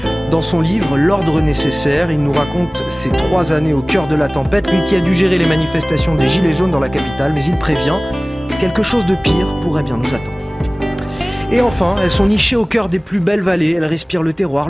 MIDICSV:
0, 0, Header, 1, 6, 480
1, 0, Start_track
1, 0, Key_signature, 0, "major"
1, 0, Tempo, 769231
1, 19, Time_signature, 4, 2, 24, 8
1, 7661, End_track
2, 0, Start_track
2, 0, Title_t, "Clean electric guitar"
2, 0, Program_c, 0, 27
2, 38, Note_on_c, 0, 69, 93
2, 483, Note_off_c, 0, 69, 0
2, 514, Note_on_c, 0, 67, 76
2, 730, Note_off_c, 0, 67, 0
2, 761, Note_on_c, 0, 67, 74
2, 995, Note_off_c, 0, 67, 0
2, 997, Note_on_c, 0, 69, 87
2, 1468, Note_off_c, 0, 69, 0
2, 1476, Note_on_c, 0, 69, 78
2, 1691, Note_off_c, 0, 69, 0
2, 1714, Note_on_c, 0, 72, 78
2, 1930, Note_off_c, 0, 72, 0
2, 1959, Note_on_c, 0, 69, 86
2, 2404, Note_off_c, 0, 69, 0
2, 2430, Note_on_c, 0, 67, 77
2, 2672, Note_off_c, 0, 67, 0
2, 2679, Note_on_c, 0, 67, 68
2, 2741, Note_off_c, 0, 67, 0
2, 2918, Note_on_c, 0, 64, 81
2, 3155, Note_on_c, 0, 62, 72
2, 3156, Note_off_c, 0, 64, 0
2, 3394, Note_off_c, 0, 62, 0
2, 3395, Note_on_c, 0, 64, 78
2, 3634, Note_off_c, 0, 64, 0
2, 3637, Note_on_c, 0, 72, 79
2, 3852, Note_off_c, 0, 72, 0
2, 3874, Note_on_c, 0, 69, 87
2, 4229, Note_off_c, 0, 69, 0
2, 4229, Note_on_c, 0, 67, 87
2, 4358, Note_off_c, 0, 67, 0
2, 4360, Note_on_c, 0, 67, 80
2, 4589, Note_off_c, 0, 67, 0
2, 4597, Note_on_c, 0, 67, 75
2, 4835, Note_off_c, 0, 67, 0
2, 4838, Note_on_c, 0, 64, 81
2, 5053, Note_off_c, 0, 64, 0
2, 5076, Note_on_c, 0, 62, 72
2, 5292, Note_off_c, 0, 62, 0
2, 5317, Note_on_c, 0, 64, 77
2, 5532, Note_off_c, 0, 64, 0
2, 5555, Note_on_c, 0, 67, 77
2, 5771, Note_off_c, 0, 67, 0
2, 5797, Note_on_c, 0, 71, 90
2, 6269, Note_off_c, 0, 71, 0
2, 6271, Note_on_c, 0, 69, 84
2, 6748, Note_off_c, 0, 69, 0
2, 6751, Note_on_c, 0, 67, 78
2, 6814, Note_off_c, 0, 67, 0
2, 6993, Note_on_c, 0, 67, 85
2, 7469, Note_off_c, 0, 67, 0
2, 7471, Note_on_c, 0, 72, 84
2, 7661, Note_off_c, 0, 72, 0
2, 7661, End_track
3, 0, Start_track
3, 0, Title_t, "Upright piano"
3, 0, Program_c, 1, 0
3, 0, Control_c, 1, 64, 127
3, 20, Note_on_c, 1, 60, 64
3, 23, Note_on_c, 1, 64, 59
3, 24, Note_on_c, 1, 52, 59
3, 25, Note_on_c, 1, 45, 59
3, 26, Note_on_c, 1, 69, 74
3, 27, Control_c, 1, 64, 0
3, 139, Control_c, 1, 64, 127
3, 717, Note_off_c, 1, 45, 0
3, 717, Note_off_c, 1, 52, 0
3, 932, Note_off_c, 1, 60, 0
3, 933, Note_off_c, 1, 64, 0
3, 935, Note_off_c, 1, 69, 0
3, 982, Note_on_c, 1, 60, 62
3, 985, Note_on_c, 1, 64, 54
3, 986, Note_on_c, 1, 69, 67
3, 1893, Note_off_c, 1, 60, 0
3, 1894, Note_off_c, 1, 64, 0
3, 1895, Note_off_c, 1, 69, 0
3, 1942, Note_on_c, 1, 60, 59
3, 1943, Note_on_c, 1, 55, 54
3, 1943, Note_on_c, 1, 64, 58
3, 1944, Note_on_c, 1, 48, 52
3, 1945, Note_on_c, 1, 67, 67
3, 1947, Control_c, 1, 64, 0
3, 2039, Control_c, 1, 64, 127
3, 2636, Note_off_c, 1, 55, 0
3, 2637, Note_off_c, 1, 48, 0
3, 2853, Note_off_c, 1, 60, 0
3, 2853, Note_off_c, 1, 64, 0
3, 2854, Note_off_c, 1, 67, 0
3, 2893, Note_on_c, 1, 60, 60
3, 2895, Note_on_c, 1, 64, 57
3, 2899, Note_on_c, 1, 65, 55
3, 2939, Note_on_c, 1, 67, 66
3, 2940, Note_off_c, 1, 65, 0
3, 3808, Note_off_c, 1, 60, 0
3, 3809, Note_off_c, 1, 64, 0
3, 3831, Note_off_c, 1, 67, 0
3, 3854, Note_on_c, 1, 60, 63
3, 3856, Note_on_c, 1, 48, 58
3, 3857, Note_on_c, 1, 55, 57
3, 3857, Note_on_c, 1, 64, 60
3, 3858, Note_on_c, 1, 67, 72
3, 4553, Note_off_c, 1, 48, 0
3, 4553, Note_off_c, 1, 55, 0
3, 4769, Note_off_c, 1, 60, 0
3, 4770, Note_off_c, 1, 64, 0
3, 4771, Note_off_c, 1, 67, 0
3, 4812, Note_on_c, 1, 60, 64
3, 4816, Note_on_c, 1, 64, 58
3, 4817, Note_on_c, 1, 69, 76
3, 5728, Note_off_c, 1, 60, 0
3, 5730, Note_off_c, 1, 64, 0
3, 5730, Note_off_c, 1, 69, 0
3, 5773, Note_on_c, 1, 59, 65
3, 5775, Note_on_c, 1, 43, 57
3, 5775, Note_on_c, 1, 50, 55
3, 5776, Note_on_c, 1, 62, 61
3, 5777, Note_on_c, 1, 67, 71
3, 5788, Control_c, 1, 64, 0
3, 5898, Control_c, 1, 64, 127
3, 6472, Note_off_c, 1, 43, 0
3, 6472, Note_off_c, 1, 50, 0
3, 6688, Note_off_c, 1, 59, 0
3, 6689, Note_off_c, 1, 62, 0
3, 6690, Note_off_c, 1, 67, 0
3, 6736, Note_on_c, 1, 47, 64
3, 6738, Note_on_c, 1, 62, 60
3, 6741, Note_on_c, 1, 67, 72
3, 7650, Note_off_c, 1, 47, 0
3, 7651, Note_off_c, 1, 62, 0
3, 7652, Note_off_c, 1, 67, 0
3, 7661, End_track
4, 0, Start_track
4, 0, Title_t, "Analog synth pad"
4, 0, Program_c, 2, 89
4, 21, Note_on_c, 2, 57, 70
4, 21, Note_on_c, 2, 60, 77
4, 22, Note_on_c, 2, 64, 86
4, 1921, Note_off_c, 2, 57, 0
4, 1921, Note_off_c, 2, 60, 0
4, 1938, Note_on_c, 2, 48, 77
4, 1940, Note_on_c, 2, 55, 70
4, 5753, Note_off_c, 2, 48, 0
4, 5755, Note_off_c, 2, 55, 0
4, 5755, Note_off_c, 2, 64, 0
4, 5775, Note_on_c, 2, 50, 77
4, 5775, Note_on_c, 2, 67, 86
4, 5776, Note_on_c, 2, 47, 71
4, 7661, Note_off_c, 2, 47, 0
4, 7661, Note_off_c, 2, 50, 0
4, 7661, Note_off_c, 2, 67, 0
4, 7661, End_track
5, 0, Start_track
5, 0, Title_t, "Fingered electric bass"
5, 0, Program_c, 3, 33
5, 21, Note_on_c, 3, 33, 99
5, 1195, Note_off_c, 3, 33, 0
5, 1221, Note_on_c, 3, 33, 89
5, 1675, Note_off_c, 3, 33, 0
5, 1699, Note_on_c, 3, 35, 77
5, 1922, Note_off_c, 3, 35, 0
5, 1937, Note_on_c, 3, 36, 82
5, 3113, Note_off_c, 3, 36, 0
5, 3138, Note_on_c, 3, 36, 77
5, 3833, Note_off_c, 3, 36, 0
5, 3855, Note_on_c, 3, 36, 86
5, 5032, Note_off_c, 3, 36, 0
5, 5059, Note_on_c, 3, 36, 81
5, 5514, Note_off_c, 3, 36, 0
5, 5539, Note_on_c, 3, 29, 86
5, 5762, Note_off_c, 3, 29, 0
5, 5778, Note_on_c, 3, 31, 97
5, 6954, Note_off_c, 3, 31, 0
5, 6980, Note_on_c, 3, 31, 89
5, 7661, Note_off_c, 3, 31, 0
5, 7661, End_track
6, 0, Start_track
6, 0, Title_t, "Drums"
6, 22, Note_on_c, 9, 42, 72
6, 84, Note_off_c, 9, 42, 0
6, 261, Note_on_c, 9, 42, 60
6, 323, Note_off_c, 9, 42, 0
6, 383, Note_on_c, 9, 42, 42
6, 446, Note_off_c, 9, 42, 0
6, 498, Note_on_c, 9, 42, 77
6, 508, Note_on_c, 9, 38, 92
6, 560, Note_off_c, 9, 42, 0
6, 570, Note_off_c, 9, 38, 0
6, 737, Note_on_c, 9, 42, 67
6, 800, Note_off_c, 9, 42, 0
6, 859, Note_on_c, 9, 36, 90
6, 922, Note_off_c, 9, 36, 0
6, 983, Note_on_c, 9, 42, 87
6, 1046, Note_off_c, 9, 42, 0
6, 1098, Note_on_c, 9, 42, 43
6, 1161, Note_off_c, 9, 42, 0
6, 1221, Note_on_c, 9, 42, 66
6, 1283, Note_off_c, 9, 42, 0
6, 1457, Note_on_c, 9, 42, 82
6, 1462, Note_on_c, 9, 38, 102
6, 1520, Note_off_c, 9, 42, 0
6, 1525, Note_off_c, 9, 38, 0
6, 1696, Note_on_c, 9, 42, 77
6, 1758, Note_off_c, 9, 42, 0
6, 1938, Note_on_c, 9, 36, 94
6, 1938, Note_on_c, 9, 42, 68
6, 2001, Note_off_c, 9, 36, 0
6, 2001, Note_off_c, 9, 42, 0
6, 2181, Note_on_c, 9, 42, 64
6, 2243, Note_off_c, 9, 42, 0
6, 2418, Note_on_c, 9, 42, 74
6, 2427, Note_on_c, 9, 38, 94
6, 2480, Note_off_c, 9, 42, 0
6, 2490, Note_off_c, 9, 38, 0
6, 2659, Note_on_c, 9, 42, 70
6, 2721, Note_off_c, 9, 42, 0
6, 2777, Note_on_c, 9, 36, 86
6, 2840, Note_off_c, 9, 36, 0
6, 2904, Note_on_c, 9, 42, 87
6, 2966, Note_off_c, 9, 42, 0
6, 3143, Note_on_c, 9, 42, 72
6, 3205, Note_off_c, 9, 42, 0
6, 3382, Note_on_c, 9, 42, 85
6, 3387, Note_on_c, 9, 38, 109
6, 3444, Note_off_c, 9, 42, 0
6, 3450, Note_off_c, 9, 38, 0
6, 3617, Note_on_c, 9, 42, 78
6, 3680, Note_off_c, 9, 42, 0
6, 3738, Note_on_c, 9, 36, 81
6, 3801, Note_off_c, 9, 36, 0
6, 3862, Note_on_c, 9, 42, 72
6, 3925, Note_off_c, 9, 42, 0
6, 4100, Note_on_c, 9, 42, 60
6, 4163, Note_off_c, 9, 42, 0
6, 4339, Note_on_c, 9, 42, 75
6, 4349, Note_on_c, 9, 38, 96
6, 4401, Note_off_c, 9, 42, 0
6, 4411, Note_off_c, 9, 38, 0
6, 4579, Note_on_c, 9, 42, 66
6, 4642, Note_off_c, 9, 42, 0
6, 4698, Note_on_c, 9, 36, 82
6, 4760, Note_off_c, 9, 36, 0
6, 4824, Note_on_c, 9, 42, 87
6, 4886, Note_off_c, 9, 42, 0
6, 5062, Note_on_c, 9, 42, 72
6, 5124, Note_off_c, 9, 42, 0
6, 5300, Note_on_c, 9, 42, 80
6, 5305, Note_on_c, 9, 38, 99
6, 5362, Note_off_c, 9, 42, 0
6, 5367, Note_off_c, 9, 38, 0
6, 5538, Note_on_c, 9, 42, 79
6, 5600, Note_off_c, 9, 42, 0
6, 5778, Note_on_c, 9, 36, 94
6, 5779, Note_on_c, 9, 42, 74
6, 5841, Note_off_c, 9, 36, 0
6, 5842, Note_off_c, 9, 42, 0
6, 6021, Note_on_c, 9, 42, 62
6, 6083, Note_off_c, 9, 42, 0
6, 6256, Note_on_c, 9, 42, 75
6, 6266, Note_on_c, 9, 38, 92
6, 6319, Note_off_c, 9, 42, 0
6, 6328, Note_off_c, 9, 38, 0
6, 6497, Note_on_c, 9, 42, 74
6, 6559, Note_off_c, 9, 42, 0
6, 6617, Note_on_c, 9, 36, 83
6, 6679, Note_off_c, 9, 36, 0
6, 6741, Note_on_c, 9, 42, 91
6, 6804, Note_off_c, 9, 42, 0
6, 6976, Note_on_c, 9, 42, 71
6, 7039, Note_off_c, 9, 42, 0
6, 7216, Note_on_c, 9, 42, 82
6, 7221, Note_on_c, 9, 38, 100
6, 7278, Note_off_c, 9, 42, 0
6, 7283, Note_off_c, 9, 38, 0
6, 7454, Note_on_c, 9, 42, 82
6, 7517, Note_off_c, 9, 42, 0
6, 7577, Note_on_c, 9, 36, 83
6, 7639, Note_off_c, 9, 36, 0
6, 7661, End_track
0, 0, End_of_file